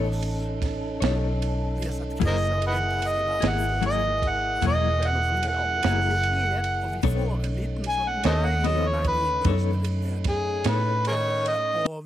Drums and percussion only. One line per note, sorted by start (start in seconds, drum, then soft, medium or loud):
0.22 ride medium
0.62 kick medium
0.62 snare soft
0.62 ride medium
1.02 snare loud
1.02 ride medium
1.42 ride medium
1.82 ride medium
2.22 kick loud
2.22 ride medium
2.62 ride medium
3.02 ride medium
3.42 snare loud
3.42 ride medium
3.83 ride medium
4.22 kick medium
4.22 ride medium
4.62 kick loud
4.62 ride medium
5.03 ride medium
5.43 ride medium
5.83 snare loud
5.83 ride medium
6.23 ride medium
6.64 ride medium
7.03 kick loud
7.03 ride medium
7.44 ride medium
7.84 ride medium
8.24 snare loud
8.24 ride medium
8.64 ride medium
9.05 kick medium
9.05 ride medium
9.45 kick loud
9.45 ride medium
9.84 ride medium
10.24 kick medium
10.24 snare soft
10.24 ride medium
10.64 snare loud
10.64 ride medium
11.05 ride medium
11.46 ride medium